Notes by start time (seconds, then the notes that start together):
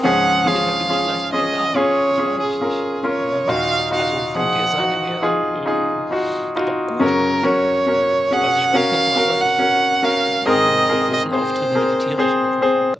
0.03 C#2 G#2 F3 C#4 G#4 F#5
0.46 C#4 F4 G#4 F5
0.89 C#4 F4 G#4
1.32 C#4 F4 G#4 D#5
1.75 C#4 F4 G#4 C#5
2.18 C#4 F4 G#4
2.40 G#4
2.61 C#4 F4 A#4
3.03 C#4 F4 A#4 C#5
3.48 D#2 A#2 D#4 F4 F#4 F5
3.91 D#4 F4 F#4 F5
4.35 F3 D#4 G#4 F#5
4.79 D#4 F#4
5.22 D#4 F4 G#4
5.66 D#4 F4 G#4
6.11 D#4 F4 F#4
6.56 D#4 F4 F#4
6.99 F#2 C#3 C#4 F#4 A#4
7.43 C#4 F#4 A#4 C#5
7.87 C#4 F#4 A#4
8.31 C#4 F#4 G#4 F#5
8.74 C#4 F#4 A#4 F5
9.16 C#4 F#4 A#4
9.40 F#5
9.58 C#4 F#4 A#4
10.03 C#4 F#4 A#4 F5
10.46 G#2 D#3 C4 G#4 A#4 D#5
10.88 C4 G#4 A#4
11.13 D#5
11.31 C4 G#4 C5
11.75 C4 G#4 A#4
12.18 C4 G#4 C5
12.61 C4 G#4 C5